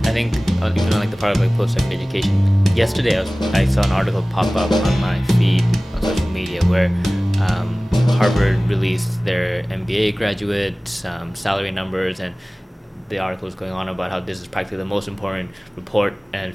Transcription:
0.03 D2, kick, hi-hat pedal, ride
0.33 kick, ride
0.47 F2, kick, ride
0.77 snare
0.91 A2, kick, hi-hat pedal, ride
1.19 muted upright bass stroke, ride
1.35 A#2, kick, ride
1.78 C3, kick, hi-hat pedal, ride
2.22 G2, kick, ride
2.65 F2, kick, hi-hat pedal, ride
2.81 D2
2.95 A#1, ride
3.10 D2, kick, ride
3.25 snare
3.40 snare
3.54 C2, kick, hi-hat pedal, ride
3.83 ride
3.98 A#1, kick
4.41 D2, snare, hi-hat pedal
4.56 snare
4.71 snare
4.85 C2, kick, crash
5.29 A#1, kick, hi-hat pedal, ride
5.59 ride
5.73 D2, kick, ride
6.03 snare
6.17 D#2, kick, hi-hat pedal, ride
6.46 ride
6.60 F2, kick, ride
7.04 G2, kick, hi-hat pedal, ride
7.34 ride
7.48 A2, kick, ride
7.92 B2, snare, hi-hat pedal
8.07 snare
8.21 snare
8.36 A#1, kick, crash
8.65 cymbal swell

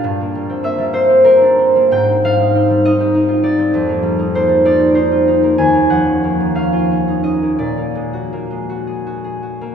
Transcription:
Already playing: A#3 D4 F4 A#4 F5 G5 A5 A#5
0.04 G2
0.21 A#3
0.35 G3
0.50 C4
0.63 A#3 E5
0.79 G3
0.93 C4 C5
1.09 G4
1.24 C4 A#4
1.41 D4
1.59 C4
1.76 A#3
1.91 G#2 G5
2.09 C4
2.24 G3 F5
2.39 D#4
2.55 C4
2.70 G3
2.85 D#4 D#5
3.00 G4
3.14 D#4
3.28 F4
3.43 D#4 D5
3.59 C4
3.74 F2
3.89 A#3
4.03 G3
4.19 D#4
4.35 A#3 C5
4.49 G3
4.65 D#4 D5
4.79 G4
4.94 D#4 C5
5.11 F4
5.28 D#4
5.43 A#3
5.58 D#2 G#5
5.74 A#3
5.90 F3 F#5
6.07 C#4
6.24 A#3
6.40 F3
6.55 C#4 F5
6.73 F4
6.91 C#4
7.08 D#4
7.23 C#4 D#5
7.42 A#3
7.59 A#2 D5
7.77 A#3
7.95 G#3
8.13 F#4
8.33 A#3
8.51 G#3
8.70 F#4
8.87 G#4
9.07 F#4
9.24 G#4
9.43 F#4
9.61 A#3

